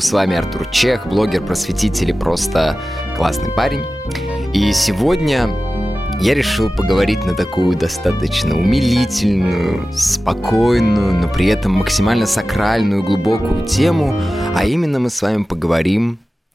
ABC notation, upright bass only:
X:1
M:4/4
L:1/8
Q:"Swing" 1/4=180
K:Cm
V:1 name="Upright bass" clef=bass
z2 G,,,3 z G,,,2- | G,,, z G,,,3 z G,,,2 | C,,4 G,,,2 _D,,2 | C,,4 G,,,4 |
F,,,4 C,,4 | B,,,4 E,,4 | A,,,4 E,,2- (3E,, F,, _D,, | D,,4 G,,,3 =B,,, |
C,,4 G,,,4 | G,,,2- (3G,,, _D,, B,,, z4 | [K:Fm] F,, z G,,2 (3A,, F,, E,, (3G,, F,, E,, |]